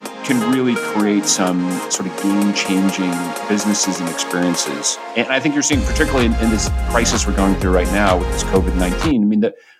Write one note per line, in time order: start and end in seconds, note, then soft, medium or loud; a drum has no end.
0.00 5.68 G#3 medium
0.00 1.91 C4 medium
0.00 5.69 A#4 medium
0.00 riser medium
0.05 0.38 D#3 medium
0.05 0.38 A#3 medium
0.05 0.38 C4 medium
0.05 0.38 G#4 medium
0.05 0.38 C5 medium
0.05 kick loud
0.05 closed hi-hat medium
0.29 open hi-hat loud
0.41 0.61 D#3 medium
0.41 0.61 A#3 medium
0.41 0.61 C4 medium
0.41 0.57 G#4 medium
0.41 0.61 G#4 medium
0.41 0.61 C5 medium
0.41 closed hi-hat medium
0.53 kick loud
0.53 closed hi-hat medium
0.64 1.32 D#3 loud
0.64 1.33 A#3 medium
0.64 1.33 C4 medium
0.64 1.32 G#4 medium
0.64 1.33 A#4 loud
0.76 1.12 A#4 loud
0.76 open hi-hat loud
0.88 closed hi-hat medium
1.00 kick loud
1.00 closed hi-hat medium
1.23 open hi-hat loud
1.35 1.55 D#3 medium
1.35 1.55 A#3 medium
1.35 1.55 C4 medium
1.35 1.55 G#4 medium
1.35 1.55 C5 medium
1.35 closed hi-hat soft
1.47 kick loud
1.47 closed hi-hat medium
1.59 1.85 D#3 medium
1.59 1.85 A#3 medium
1.59 1.85 C4 medium
1.59 1.85 G#4 medium
1.59 1.85 C5 loud
1.71 open hi-hat loud
1.82 closed hi-hat medium
1.94 2.27 F3 medium
1.94 2.27 A#3 medium
1.94 2.27 C#4 medium
1.94 5.69 C#4 medium
1.94 2.27 G#4 medium
1.94 2.27 C#5 loud
1.94 kick loud
1.94 closed hi-hat medium
2.18 kick loud
2.18 open hi-hat loud
2.30 2.50 F3 medium
2.30 2.50 A#3 medium
2.30 2.50 C#4 medium
2.30 2.50 G#4 medium
2.30 2.50 C#5 loud
2.30 closed hi-hat medium
2.42 kick loud
2.42 closed hi-hat medium
2.53 3.57 F3 medium
2.53 3.57 A#3 medium
2.53 3.57 C#4 medium
2.53 3.57 G#4 medium
2.53 3.57 F5 loud
2.65 kick loud
2.65 open hi-hat loud
2.77 closed hi-hat medium
2.89 kick loud
2.89 closed hi-hat medium
3.12 kick loud
3.12 open hi-hat loud
3.24 closed hi-hat soft
3.36 kick loud
3.36 closed hi-hat medium
3.60 3.76 F3 medium
3.60 3.76 A#3 medium
3.60 3.76 C#4 medium
3.60 3.76 G#4 medium
3.60 3.76 C5 medium
3.60 kick loud
3.60 open hi-hat medium
3.71 closed hi-hat medium
3.83 4.16 F3 medium
3.83 4.16 A#3 medium
3.83 4.16 C#4 medium
3.83 4.16 G#4 medium
3.83 4.16 C#5 medium
3.83 kick loud
3.83 closed hi-hat medium
3.95 kick medium
3.95 closed hi-hat soft
4.07 kick loud
4.07 open hi-hat loud
4.19 4.39 F3 medium
4.19 4.39 A#3 medium
4.19 4.39 C#4 medium
4.19 4.39 G#4 medium
4.19 4.39 C#5 medium
4.19 kick medium
4.19 closed hi-hat medium
4.31 kick loud
4.31 closed hi-hat medium
4.42 4.78 F3 loud
4.42 4.78 A#3 medium
4.42 4.78 C#4 medium
4.42 4.78 G#4 medium
4.42 4.78 C5 loud
4.42 kick medium
4.54 kick loud
4.54 open hi-hat loud
4.66 kick medium
4.66 closed hi-hat medium
4.78 swell medium
5.72 6.05 F1 medium
5.72 6.05 F3 medium
5.72 9.11 F3 medium
5.72 6.05 G#3 medium
5.72 6.05 C4 medium
5.72 9.11 C4 medium
5.72 6.05 G#4 medium
5.72 9.11 G#4 medium
5.72 6.05 C5 loud
5.72 kick loud
5.72 closed hi-hat medium
5.72 crash loud
5.72 impact medium
5.84 closed hi-hat soft
5.96 open hi-hat loud
6.08 6.29 F1 loud
6.08 6.28 F3 loud
6.08 6.28 G#3 medium
6.08 6.28 C4 medium
6.08 6.28 G#4 medium
6.08 6.28 C5 loud
6.08 closed hi-hat soft
6.19 kick loud
6.19 clap loud
6.19 closed hi-hat medium
6.31 7.35 F1 medium
6.31 7.35 F3 medium
6.31 7.35 G#3 medium
6.31 7.35 C4 medium
6.31 7.35 G#4 medium
6.31 7.35 F5 loud
6.31 closed hi-hat soft
6.43 open hi-hat loud
6.55 closed hi-hat soft
6.67 kick loud
6.67 closed hi-hat medium
6.79 closed hi-hat soft
6.90 open hi-hat loud
7.02 closed hi-hat soft
7.14 kick loud
7.14 clap loud
7.14 closed hi-hat medium
7.26 closed hi-hat soft
7.38 7.59 F1 medium
7.38 7.54 F3 medium
7.38 7.54 G#3 medium
7.38 7.54 C4 medium
7.38 7.54 G#4 medium
7.38 7.54 A#4 medium
7.38 open hi-hat loud
7.49 closed hi-hat soft
7.61 7.94 F1 loud
7.61 7.94 F3 medium
7.61 7.94 G#3 medium
7.61 7.94 C4 medium
7.61 7.94 G#4 medium
7.61 7.94 C5 medium
7.61 kick loud
7.61 closed hi-hat medium
7.73 closed hi-hat soft
7.85 open hi-hat loud
7.97 8.18 F1 loud
7.97 8.17 F3 medium
7.97 8.17 G#3 medium
7.97 8.17 C4 medium
7.97 8.17 G#4 medium
7.97 8.17 C5 medium
7.97 closed hi-hat soft
8.08 kick loud
8.08 clap loud
8.08 closed hi-hat medium
8.20 8.89 F1 medium
8.20 8.88 F3 loud
8.20 8.88 G#3 medium
8.20 8.88 C4 medium
8.20 8.88 G#4 medium
8.20 8.88 A#4 loud
8.20 closed hi-hat soft
8.32 open hi-hat loud
8.44 closed hi-hat soft
8.56 kick loud
8.56 closed hi-hat medium
8.68 closed hi-hat soft
8.79 open hi-hat loud
8.91 9.11 F1 medium
8.91 9.11 F3 loud
8.91 9.11 G#3 medium
8.91 9.11 C4 medium
8.91 9.11 G#4 medium
8.91 9.11 A#4 loud
8.91 closed hi-hat soft
9.03 kick loud
9.03 clap loud
9.03 closed hi-hat medium